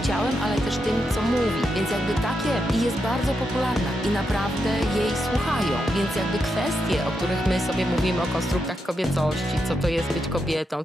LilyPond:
<<
  \new Staff \with { instrumentName = "Tenor saxophone" } { \time 4/4 \key b \major \tempo 4 = 113 r4 b4 gis'4 fis'4 | e'4 r2. | r4 b4 gis'4 e'8 e'8 | dis'4 cis'8 fis'4. r4 |
r1 | }
  \new Staff \with { instrumentName = "Overdriven electric guitar" } { \time 4/4 \key b \major <fis, cis fis ais cis'>8 <fis ais cis'>8 <cis fis ais cis'>8 <e gis b e'>8 <e gis b e'>8 <gis b e'>8 <e gis b e'>8 <a, e a cis' e'>8 | <a, e a cis' e'>8 <a cis' e'>8 <e a cis' e'>8 <b, fis b dis'>8 <b, fis b dis'>8 <fis b dis'>8 <b, fis b dis'>8 <fis b dis'>8 | <fis, cis fis ais cis'>8 <fis ais cis'>8 <cis fis ais cis'>8 <e gis b e'>8 <e gis b e'>8 <gis b e'>8 <e gis b e'>8 <a, e a cis' e'>8 | <a, e a cis' e'>8 <a cis' e'>8 <e a cis' e'>8 <b, dis fis b dis'>8 <b, dis fis b dis'>8 <fis b dis'>8 <dis fis b dis'>8 <fis b dis'>8 |
<fis, cis>16 r8. <fis, cis>8 <b, fis b>8. <fis, cis>16 r16 <cis gis cis'>8 <fis, cis>8 r16 | }
  \new Staff \with { instrumentName = "Fingered electric bass" } { \clef bass \time 4/4 \key b \major fis,,8 fis,,8 fis,,8 e,,8 e,,4 gis,,8 a,,8 | a,,8 a,,8 a,,8 b,,8 b,,8 b,,8 b,,8 gis,,8 | fis,,8 fis,,8 fis,,8 e,,8 e,,4 ais,,8 a,,8 | a,,8 a,,8 a,,8 b,,8 b,,8 b,,8 b,,8 b,,8 |
fis,,16 r8. fis,,8 b,,8. fis,,16 r16 cis,8 fis,,8 r16 | }
  \new DrumStaff \with { instrumentName = "Drums" } \drummode { \time 4/4 <cymc bd cymr>8 cymr8 <bd cymr sn>8 cymr8 <bd cymr>16 sn16 cymr8 <bd cymr sn>8 cymr8 | <bd cymr>8 cymr8 <bd cymr sn>8 cymr8 <bd cymr>8 cymr8 <bd cymr sn>8 cymr8 | <bd cymr>8 cymr8 <bd cymr sn>8 cymr8 <bd cymr>8 cymr8 <bd cymr sn>8 cymr8 | <bd cymr>8 cymr8 <bd cymr sn>8 cymr8 <bd cymr>8 cymr8 <bd cymr sn>8 cymr8 |
<hh bd>16 hh16 hh16 hh16 <hh sn>16 hh16 hh16 hh16 <hh bd>8 <hh bd>16 hh16 <hh sn>8 hh16 hh16 | }
>>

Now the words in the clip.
ciałem, ale też tym, co mówi. Więc jakby takie i jest bardzo popularna i naprawdę jej słuchają. Więc jakby kwestie, o których my sobie mówimy o konstruktach kobiecości, co to jest być kobietą,